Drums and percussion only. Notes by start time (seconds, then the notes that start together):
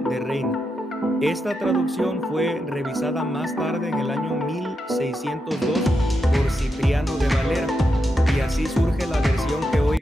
5.51 snare
5.62 snare
5.75 snare
5.86 kick, closed hi-hat, crash
5.99 snare
6.10 closed hi-hat, open hi-hat
6.23 cross-stick, closed hi-hat
6.34 kick, snare, clap, closed hi-hat
6.49 snare
6.58 snare, closed hi-hat, open hi-hat
6.72 snare, closed hi-hat
6.83 kick, closed hi-hat
7.07 open hi-hat
7.20 snare, closed hi-hat
7.30 kick, snare, clap, closed hi-hat
7.44 snare
7.55 closed hi-hat, open hi-hat
7.69 cross-stick, snare, closed hi-hat
7.79 kick, closed hi-hat
7.93 snare
8.04 closed hi-hat, open hi-hat
8.17 cross-stick, closed hi-hat
8.27 kick, snare, clap, closed hi-hat
8.51 closed hi-hat, open hi-hat
8.65 cross-stick, snare, closed hi-hat
8.76 kick, closed hi-hat
9.00 closed hi-hat, open hi-hat
9.14 snare, closed hi-hat
9.24 kick, snare, clap, closed hi-hat
9.49 closed hi-hat, open hi-hat
9.62 snare, closed hi-hat
9.73 kick, closed hi-hat
9.87 snare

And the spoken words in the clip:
de Reina. Esta traducción fue revisada más tarde en el año 1602 por Cipriano de Valera y así surge la versión que hoy